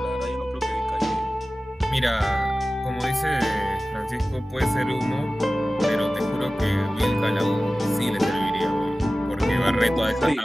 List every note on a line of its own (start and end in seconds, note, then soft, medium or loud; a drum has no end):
0.00 1.77 C2 loud
0.00 0.58 B4 medium
0.21 closed hi-hat soft
0.61 1.82 A4 medium
0.61 closed hi-hat medium
1.00 snare medium
1.00 closed hi-hat medium
1.41 closed hi-hat soft
1.80 2.18 B1 medium
1.80 1.93 A4 medium
1.80 kick medium
1.80 closed hi-hat medium
2.20 4.16 C2 medium
2.20 3.03 G4 medium
2.20 kick medium
2.20 closed hi-hat medium
2.61 closed hi-hat soft
3.00 3.42 G4 medium
3.00 closed hi-hat medium
3.40 4.27 A4 medium
3.40 snare medium
3.40 closed hi-hat medium
3.79 closed hi-hat soft
4.20 4.58 G1 medium
4.20 kick medium
4.20 closed hi-hat medium
4.58 6.56 A1 medium
4.58 4.87 D3 medium
4.58 9.36 G3 medium
4.58 4.87 G3 medium
4.58 4.87 A3 medium
4.58 9.36 D4 medium
4.58 9.35 A4 medium
4.58 kick medium
4.58 closed hi-hat medium
4.62 5.43 A4 medium
5.00 5.26 D3 medium
5.00 5.26 G3 medium
5.00 5.26 A3 medium
5.00 closed hi-hat soft
5.39 5.66 D3 medium
5.39 5.66 G3 medium
5.39 5.66 A3 medium
5.39 5.79 C5 medium
5.39 closed hi-hat medium
5.78 6.05 D3 medium
5.78 6.06 G3 medium
5.78 6.06 A3 medium
5.78 snare medium
5.78 closed hi-hat medium
5.84 7.03 D5 medium
6.18 6.45 D3 medium
6.18 6.46 G3 medium
6.18 6.46 A3 medium
6.18 closed hi-hat soft
6.58 6.97 G1 medium
6.58 6.85 D3 medium
6.58 6.86 G3 medium
6.58 6.85 A3 medium
6.58 kick medium
6.58 closed hi-hat medium
6.99 8.99 A1 medium
6.99 7.26 D3 medium
6.99 7.26 G3 medium
6.99 7.26 A3 medium
6.99 8.23 B4 medium
6.99 kick medium
6.99 closed hi-hat medium
7.39 7.66 D3 medium
7.39 7.66 G3 soft
7.39 7.66 A3 medium
7.39 closed hi-hat soft
7.80 8.06 D3 medium
7.80 8.06 G3 medium
7.80 8.06 A3 medium
7.80 closed hi-hat medium
8.19 8.46 D3 medium
8.19 8.46 G3 medium
8.19 8.46 A3 medium
8.19 9.08 A4 medium
8.19 snare medium
8.19 closed hi-hat medium
8.59 8.86 D3 medium
8.59 8.86 G3 medium
8.59 8.86 A3 medium
8.59 closed hi-hat soft
8.99 9.38 B1 medium
8.99 9.27 D3 medium
8.99 9.27 G3 medium
8.99 9.27 A3 medium
8.99 kick medium
8.99 closed hi-hat medium
9.39 10.34 C2 loud
9.39 9.67 C3 medium
9.39 10.34 E3 medium
9.39 9.67 E3 medium
9.39 9.67 B3 medium
9.39 10.34 C4 medium
9.39 10.34 B4 medium
9.39 10.18 B4 medium
9.39 kick loud
9.39 closed hi-hat medium
9.80 10.07 C3 medium
9.80 10.07 E3 medium
9.80 10.07 B3 medium
9.80 closed hi-hat soft
10.21 10.34 C3 medium
10.21 10.34 E3 medium
10.21 10.34 B3 medium
10.21 10.34 A4 medium
10.21 closed hi-hat medium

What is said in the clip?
La verdad, yo no creo que Vilca llegue. Mira, como dice Francisco, puede ser humo, pero te juro que Vilca a la U sí le serviría hoy. Porque Barreto ha, desa- Sí.